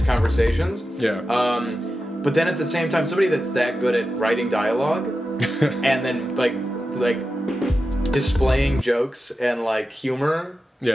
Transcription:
Already playing: 808-style bass C2, analog synth pad G3 C4 D4 E4 A4, synth texture C4 C5
0.03 kick, cabasa
0.17 808-style bass E2, closed hi-hat
0.25 808-style bass C2, cross-stick
0.39 kick, closed hi-hat
0.47 808-style bass E2, cross-stick, cabasa
0.61 closed hi-hat
0.69 synth texture E4 E5
0.81 analog synth pad B3
1.06 analog synth pad D4
1.54 analog synth pad B4
7.48 snare
7.62 snare
7.70 808-style bass E1, synth texture E4 E5, kick
7.92 cabasa
8.06 closed hi-hat
8.14 cross-stick
8.27 kick, cabasa
8.35 808-style bass B1, cross-stick, closed hi-hat, cabasa
8.49 kick, cross-stick, closed hi-hat

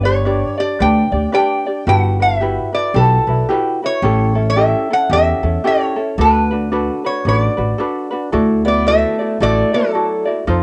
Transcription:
Already playing: upright bass G1
0.03 ukulele D4 G4 D5, resonator guitar played with a steel bar C#5
0.25 ukulele D4 G4 B4 D5
0.58 ukulele D4 G4 D5, resonator guitar played with a steel bar D5
0.80 upright bass D2, ukulele D4 G4 B4 D5, resonator guitar played with a steel bar G5
1.12 upright bass D2, ukulele D4 G4 D5
1.32 ukulele D4 G4 B4 D5, resonator guitar played with a steel bar G5
1.66 ukulele D4 G4 D5
1.87 upright bass G1, ukulele E4 F#4 G4 B4, resonator guitar played with a steel bar F#5
2.20 ukulele E4 F#4 B4, resonator guitar played with a steel bar E5
2.40 ukulele E4 F#4 G4 B4
2.73 ukulele E4 F#4 B4, resonator guitar played with a steel bar D5
2.94 upright bass B1, ukulele E4 F#4 G4 B4, resonator guitar played with a steel bar A4
3.27 upright bass B1, ukulele E4 F#4 B4
3.49 ukulele E4 F#4 G4 B4
3.83 ukulele E4 F#4 B4, resonator guitar played with a steel bar C#5
4.02 upright bass A1, ukulele C#4 E4 G4 A4
4.35 ukulele C#4 E4 A4
4.50 resonator guitar played with a steel bar E5
4.56 ukulele C#4 E4 G4 A4
4.90 ukulele C#4 E4 A4, resonator guitar played with a steel bar F#5
5.09 upright bass E2, ukulele C#4 E4 G4 A4, resonator guitar played with a steel bar E5
5.43 upright bass E2, ukulele C#4 E4 A4
5.64 ukulele C#4 E4 G4 A4, resonator guitar played with a steel bar C#5
5.96 ukulele C#4 E4 A4
6.18 upright bass D2, ukulele D4 F#4 A4 B4, resonator guitar played with a steel bar B4
6.51 ukulele D4 F#4 B4
6.72 ukulele D4 F#4 A4 B4
7.04 ukulele D4 F#4 B4, resonator guitar played with a steel bar C#5
7.25 upright bass A1, ukulele D4 F#4 A4 B4, resonator guitar played with a steel bar C#5
7.39 resonator guitar played with a steel bar D5
7.57 upright bass A1, ukulele D4 F#4 B4
7.78 ukulele D4 F#4 A4 B4
8.11 ukulele D4 F#4 B4
8.32 upright bass D2, ukulele E4 F#4 A4 D5
8.65 steel-string acoustic guitar B3, ukulele E4 F#4 D5, resonator guitar played with a steel bar D5
8.86 steel-string acoustic guitar A3, ukulele E4 F#4 A4 D5, resonator guitar played with a steel bar E5
9.19 ukulele E4 F#4 D5
9.40 upright bass A1, steel-string acoustic guitar A3, ukulele E4 F#4 A4 D5, resonator guitar played with a steel bar D5
9.73 steel-string acoustic guitar F#3, ukulele E4 F#4 D5, resonator guitar played with a steel bar A4
9.93 ukulele E4 F#4 A4 D5
10.25 ukulele E4 F#4 D5
10.47 upright bass F2, ukulele D#4 F4 A4 C5

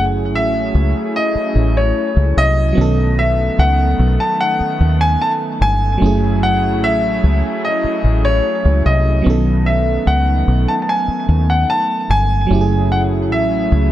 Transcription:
Already playing: fingered electric bass F#1, fm electric piano F#3 A3 C#4 E4 G#4, analog synth pad F#3 A3 C#4 E4 G#4
0.34 fingered electric bass A1, grand piano E5
0.75 fingered electric bass C#2
1.16 grand piano D#5
1.35 muted fingered electric bass stroke
1.55 fingered electric bass A1
1.77 grand piano C#5
2.16 fingered electric bass C#2
2.37 fingered electric bass C2, grand piano D#5
2.73 fm electric piano F#3 B3
2.77 fingered electric bass B1, analog synth pad D#3 A3 B3, fm electric piano D#3 C#4
2.81 fm electric piano A4
3.19 grand piano E5
3.59 fingered electric bass C#2, grand piano F#5
3.99 fingered electric bass B1
4.20 grand piano A5
4.41 grand piano F#5
4.60 muted fingered electric bass stroke
4.80 fingered electric bass D#2
5.01 grand piano G#5
5.22 grand piano A5
5.61 fingered electric bass G1, grand piano G#5
5.98 fm electric piano F#3 A3
6.02 fingered electric bass F#1, analog synth pad F#3 A3 C#4 E4 G#4, fm electric piano C#4 E4
6.06 fm electric piano G#4
6.43 grand piano F#5
6.83 fingered electric bass A1, grand piano E5
7.24 fingered electric bass C#2
7.65 grand piano D#5
7.84 muted fingered electric bass stroke
8.04 fingered electric bass A1
8.25 grand piano C#5
8.65 fingered electric bass C#2
8.86 fingered electric bass C2, grand piano D#5
9.22 fm electric piano F#3 B3 C#4
9.26 fingered electric bass B1, analog synth pad D#3 A3 B3, fm electric piano D#3 A4
9.66 grand piano E5
10.07 fingered electric bass C#2, grand piano F#5
10.48 fingered electric bass B1
10.68 grand piano A5
10.82 grand piano A5
10.89 grand piano G#5
11.08 muted fingered electric bass stroke
11.29 fingered electric bass D#2
11.50 grand piano F#5
11.70 grand piano A5
12.10 fingered electric bass G1, grand piano G#5
12.47 fm electric piano F#3 A3 C#4
12.51 fingered electric bass F#1, analog synth pad F#3 A3 C#4 E4 G#4, fm electric piano E4 G4
12.61 fm electric piano G#4
12.92 grand piano F#5
13.32 fingered electric bass A1, grand piano E5
13.72 fingered electric bass C#2

